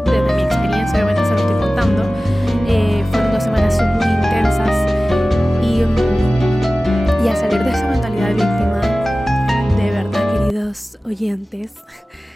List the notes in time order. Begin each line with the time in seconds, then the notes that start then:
0.06 C2 C3 F3 A#3 D#4 F4 C5 D5, kick, closed hi-hat
0.28 D#5, closed hi-hat
0.50 C2 F3 A#3 D#4 F5, cross-stick, closed hi-hat
0.72 G5, kick, closed hi-hat
0.94 G2 D#5, kick, closed hi-hat
1.15 F3 A#3 D#4 D5, closed hi-hat
1.37 F3 A#3 D#4 A#4, cross-stick, closed hi-hat
1.59 C2 C#5, kick, closed hi-hat
1.80 G1 G2 F3 A#3 C#4 G4 C#5, kick, cross-stick, closed hi-hat
2.03 closed hi-hat
2.25 G1, closed hi-hat
2.47 E3 A#3, kick, cross-stick, closed hi-hat
2.69 F#1 F#2 E4 F#4 C5 E5, kick, closed hi-hat
2.91 closed hi-hat
3.13 E3 A#3 C4 E5, cross-stick, closed hi-hat
3.35 C2, kick, closed hi-hat
3.56 F1 F3 G#3 D#4 F4 G4 D#5, kick, closed hi-hat
3.79 F5, closed hi-hat
4.00 F1 G5, cross-stick, closed hi-hat
4.22 G#3 D#4 G4 G#5, kick, closed hi-hat
4.44 C2 C3 D#5 F5, kick, closed hi-hat
4.65 G#3 D#4 G4 D#5, closed hi-hat
4.87 cross-stick, closed hi-hat
5.09 F1 G#3 D4 F#4 C5 D5, kick, closed hi-hat
5.31 E1 E3 F#4 G#4 D5 E5, kick, cross-stick, closed hi-hat
5.53 closed hi-hat
5.75 E1, closed hi-hat
5.97 G#3 D4 F#4 B4, kick, cross-stick, closed hi-hat
6.13 D5
6.18 B1 B2, kick, closed hi-hat
6.29 E5
6.40 G#3 D4 F#4, closed hi-hat
6.62 E5, cross-stick, closed hi-hat
6.85 C#2 G3 D4 F4, kick, closed hi-hat
7.06 D#2 D#3 F4 G4 D5 F5, kick, closed hi-hat
7.29 D#5, closed hi-hat
7.50 D#2 G3 D4 F4 F5, cross-stick, closed hi-hat
7.72 A#4 G5, kick, closed hi-hat
7.93 A#1 A#2, kick, closed hi-hat
8.16 G3 D4 F4, closed hi-hat
8.38 G3 D4 F4 F5, cross-stick, closed hi-hat
8.60 D#2 D5, kick, closed hi-hat
8.81 C2 C3 A#3 E4 G#4 C5 E5, kick, cross-stick, closed hi-hat
9.04 C5 G5, closed hi-hat
9.26 C2 G#5, closed hi-hat
9.48 A#3 E4 G#4 A#5, kick, cross-stick, closed hi-hat
9.69 G2, kick, closed hi-hat
9.91 closed hi-hat
10.13 A#3 E4 G#4 D5, cross-stick, closed hi-hat
10.35 C2, kick, closed hi-hat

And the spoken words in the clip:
Desde mi experiencia, obviamente se lo estoy contando. Eh, fueron dos semanas muy intensas y, em, y al salir de esa mentalidad de víctima, de verdad, queridos oyentes,